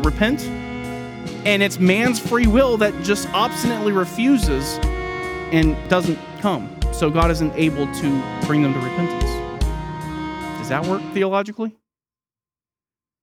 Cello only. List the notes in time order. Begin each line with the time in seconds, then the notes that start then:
0.07 B3
2.85 C#4
3.25 D#4
4.45 D#4
4.84 F#4
7.65 C#4
8.05 D#4
8.45 F4
9.63 D#4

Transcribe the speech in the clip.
repent. And it's man's free will that just obstinately refuses and doesn't come. So God isn't able to bring them to repentance. Does that work theologically?